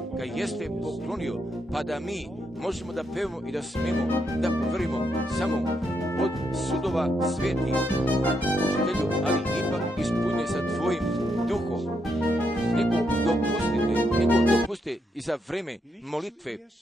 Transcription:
Already playing: euphonium C4
0.11 tuba G#1, euphonium C4, concert bass drum
0.29 french horn section F3 C4 F4, euphonium A#3, trumpet section G#4
0.46 french horn section F3 C4 F4, euphonium G#3, trumpet section G#4, snare
0.63 tuba A#1, euphonium G3, concert bass drum
0.81 french horn section A#3 D#4, trumpet section G4
0.98 french horn section A#3 D#4, euphonium A#3, trumpet section G4, snare
1.16 tuba A#1, euphonium F3, concert bass drum
1.33 euphonium G3, french horn section A#3 D4 F4, trumpet section A#4
1.50 euphonium F3, french horn section A#3 D4 F4, trumpet section A#4, snare
1.68 tuba D#2, euphonium F3, concert bass drum
1.86 french horn section A#3 D#4 G4, trumpet section A#4
2.02 french horn section A#3 D#4 G4, trumpet section A#4, snare
2.19 tuba A#1, euphonium D#3, concert bass drum
2.37 french horn section A#3 D#4 G4, trumpet section A#4
2.54 french horn section A#3 D#4 G4, trumpet section A#4, snare
2.71 tuba D#2, concert bass drum, snare
2.89 french horn section A#3 D#4 G4, trumpet section A#4
3.07 french horn section A#3 D#4 G4, trumpet section A#4
3.23 tuba A#1, trumpet section C5, concert bass drum, snare
3.41 french horn section A#3 D#4 G4, trumpet section A#4
3.58 french horn section A#3 D#4 G4, trumpet section A#4
3.75 tuba D#2, trumpet section C5, concert bass drum, snare, crash
3.91 french horn section G3 C4 D#4, trumpet section D5, snare
4.09 trombone section D#3 C4, french horn section G3 C4 D#4, trumpet section D#5, snare
4.27 tuba D#2, trumpet section G5, concert bass drum, snare
4.44 french horn section G3 C4 D#4, trumpet section D5, snare
4.61 trombone section D#3 C4, french horn section G3 C4 D#4, trumpet section D#5, snare
4.79 tuba D#2, trumpet section C5, concert bass drum, snare
4.95 french horn section G3 C4 D#4
5.12 trombone section D#3 C4, french horn section G3 C4 D#4, trumpet section D5, snare
5.30 tuba D#2, trumpet section C5, concert bass drum, snare
5.47 french horn section G3 C4 D#4, trumpet section C5, snare
5.64 trombone section D#3 C4, french horn section G3 C4 D#4, trumpet section A#4, snare
5.82 tuba F2, trumpet section A4, concert bass drum, snare
5.99 french horn section F3 C4 D#4, snare
6.17 trombone section D#3 C4, french horn section F3 C4 D#4, snare
6.34 tuba C2, concert bass drum, snare
6.52 french horn section F3 C4 D#4, snare
6.68 trombone section D#3 C4, french horn section F3 C4 D#4, snare
6.86 tuba F2, concert bass drum, snare
7.04 french horn section F3 C4 D#4
7.19 trombone section D#3 C4, french horn section F3 C4 D#4, snare
7.38 tuba C2, trumpet section D5, concert bass drum, snare
7.56 french horn section F3 C4 D#4, trumpet section C5, snare
7.71 trombone section D#3 C4, french horn section F3 C4 D#4, trumpet section C5, snare
7.89 tuba C2, trumpet section D5, concert bass drum, snare, crash
8.07 french horn section G3 C4 D#4, trumpet section D#5, snare
8.23 trombone section D#3 C4, french horn section G3 C4 D#4, trumpet section F5, snare
8.41 tuba G1, trumpet section G5, concert bass drum, snare
8.58 french horn section G3 C4 D#4, trumpet section D5, snare
8.75 trombone section D#3 C4, french horn section G3 C4 D#4, trumpet section D#5, snare
8.93 tuba G#1, trumpet section C5, concert bass drum, snare
9.10 french horn section F3 C4 F4, trumpet section C5
9.27 trombone section F3 C4, french horn section F3 C4 F4, trumpet section D5, snare
9.44 tuba G#1, trumpet section C5, concert bass drum, snare
9.62 french horn section F3 C4 F4, snare
9.71 trumpet section A#4
9.78 trombone section F3 C4, french horn section F3 C4 F4, trumpet section C5, snare
9.97 tuba A#1, trumpet section D5, concert bass drum, snare
10.14 french horn section F3 A#3 F4, snare
10.31 trombone section F3 A#3, french horn section F3 A#3 F4, snare
10.48 tuba F2, euphonium G3, concert bass drum, snare
10.66 french horn section F3 A#3 F4, euphonium G#3, snare
10.83 trombone section F3 A#3, french horn section F3 A#3 F4, euphonium A#3, snare
11.00 tuba A#1, euphonium D4, concert bass drum, snare
11.19 french horn section F3 A#3 F4, euphonium G#3
11.35 trombone section F3 A#3, french horn section F3 A#3 F4, euphonium A#3
11.52 tuba F2, euphonium G3, concert bass drum, snare
11.70 french horn section F3 A#3 F4
11.86 trombone section F3 A#3, french horn section F3 A#3 F4, euphonium G#3
12.04 tuba D#2, trombone section G3 A#3, euphonium D#4, trumpet section G4, piccolo G5, concert bass drum, snare, crash
12.21 french horn section G3 A#3 D#4, trumpet section A#4, piccolo A#5, snare
12.38 french horn section G3 A#3 D#4, trumpet section G#4, piccolo G#5, snare
12.55 tuba A#1, euphonium A#3, trumpet section G4, piccolo G5, concert bass drum, snare
12.72 french horn section G3 A#3 D#4, trumpet section F4, piccolo F5
12.90 french horn section G3 A#3 D#4, trumpet section G4, piccolo G5, snare
13.07 tuba D2, trombone section G#3, euphonium D4, trumpet section A#4, piccolo A#5, concert bass drum, snare
13.25 french horn section G#3 A#3 F4, trumpet section G#4, piccolo G#5
13.42 french horn section G#3 A#3 F4, trumpet section G#4, piccolo G#5, snare
13.59 tuba D2, euphonium F4, trumpet section A#4, piccolo A#5, concert bass drum, snare
13.76 french horn section G#3 A#3 F4, trumpet section G#4, piccolo G#5, snare
13.94 french horn section G#3 A#3 F4, trumpet section A#4, piccolo A#5, snare
14.10 tuba D#2, trombone section G3 A#3, trumpet section C5, piccolo C6, concert bass drum, snare, crash
14.29 french horn section G3 A#3 G4, trumpet section A#4, piccolo A#5, snare
14.46 french horn section G3 A#3 G4, trumpet section G#4, piccolo G#5, snare
14.63 tuba A#1, euphonium D#4, trumpet section G4, piccolo G5, concert bass drum, snare

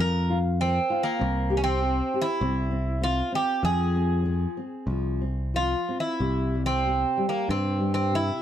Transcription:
0.00 picked electric bass F2, nylon-string guitar A#3, bouzouki A#4
0.30 nylon-string guitar F4
0.60 nylon-string guitar A#3, bouzouki C4
0.90 nylon-string guitar F4
1.03 bouzouki A#3
1.19 picked electric bass C2, nylon-string guitar C4
1.50 nylon-string guitar G4
1.57 bouzouki C#4
1.64 bouzouki C4
1.82 nylon-string guitar C4
2.14 nylon-string guitar G4
2.22 bouzouki E4
2.41 picked electric bass C2, nylon-string guitar C4
2.71 nylon-string guitar C4
3.01 nylon-string guitar C4, bouzouki F4
3.32 nylon-string guitar C4, bouzouki G4
3.63 picked electric bass F2, nylon-string guitar F3, bouzouki G#4
3.96 nylon-string guitar C4
4.25 nylon-string guitar F3
4.57 nylon-string guitar C4
4.87 picked electric bass C2, nylon-string guitar F3
5.21 nylon-string guitar C4
5.54 nylon-string guitar F3, bouzouki F4
5.89 nylon-string guitar C4
6.00 bouzouki E4
6.20 picked electric bass C2, nylon-string guitar C3
6.55 nylon-string guitar G3
6.66 bouzouki C4
6.87 nylon-string guitar C3
7.17 nylon-string guitar G3
7.29 bouzouki A#3
7.47 picked electric bass G2, nylon-string guitar C3, bouzouki C4
7.79 nylon-string guitar G3
7.94 bouzouki C4
8.11 nylon-string guitar C3
8.15 bouzouki E4

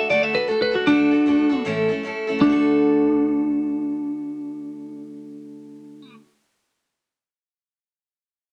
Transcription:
Already playing: steel-string acoustic guitar F#4
0.10 steel-string acoustic guitar D3 A3 D4 F#4 A4, clean electric guitar D5
0.23 clean electric guitar E5
0.33 steel-string acoustic guitar D4 F#4 A4, clean electric guitar B4
0.48 steel-string acoustic guitar A3 D4 F#4 A4, clean electric guitar A4
0.62 clean electric guitar B4
0.71 steel-string acoustic guitar D4 F#4 A4
0.75 clean electric guitar F#4
0.87 steel-string acoustic guitar D3 A3 D4 F#4 A4, clean electric guitar D4
1.11 steel-string acoustic guitar D4 F#4 A4
1.26 steel-string acoustic guitar A3 D4 F#4 A4
1.49 steel-string acoustic guitar D4 F#4 A4
1.65 steel-string acoustic guitar A2 E3 A3 C#4 E4 A4
1.88 steel-string acoustic guitar A3 C#4 E4 A4
2.03 steel-string acoustic guitar A3 C#4 E4 A4
2.27 steel-string acoustic guitar A3 C#4 E4 A4
2.39 steel-string acoustic guitar D3, clean electric guitar D4
2.43 steel-string acoustic guitar A3 D4
2.49 steel-string acoustic guitar F#4 A4

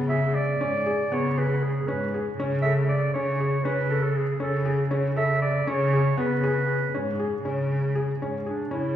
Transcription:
Already playing: cello C#3
0.09 felt piano G#4, clarinet E5
0.35 clarinet D5
0.61 cello G#2, felt piano C#4
0.86 felt piano G#4
1.11 cello C#3, felt piano B3, clarinet C#5
1.38 felt piano G#4, clarinet B4
1.63 clarinet G#4
1.87 cello G#2, felt piano C#4, clarinet B4
2.14 felt piano G#4
2.38 cello C#3, felt piano C#4
2.62 felt piano A4, clarinet E5
2.89 clarinet D5
3.13 cello C#3, felt piano C#4, clarinet C#5
3.40 felt piano G#4
3.64 cello C#3, felt piano C#4, clarinet B4
3.90 felt piano A4
4.03 clarinet A4
4.16 clarinet G#4
4.39 cello C#3, felt piano C#4, clarinet A4
4.65 felt piano G#4
4.90 cello C#3, felt piano C#4
5.16 felt piano A4, clarinet E5
5.41 clarinet D5
5.66 cello C#3, felt piano C#4, clarinet C#5
5.93 felt piano G#4
6.17 cello C#3, felt piano B3, clarinet B4
6.43 felt piano G#4
6.93 cello G#2, felt piano C#4
7.19 felt piano G#4
7.43 cello C#3, felt piano C#4
7.95 felt piano G#4
8.20 cello G#2, felt piano C#4
8.46 clarinet D4, felt piano G#4
8.71 cello C#3, felt piano C#4, clarinet E4

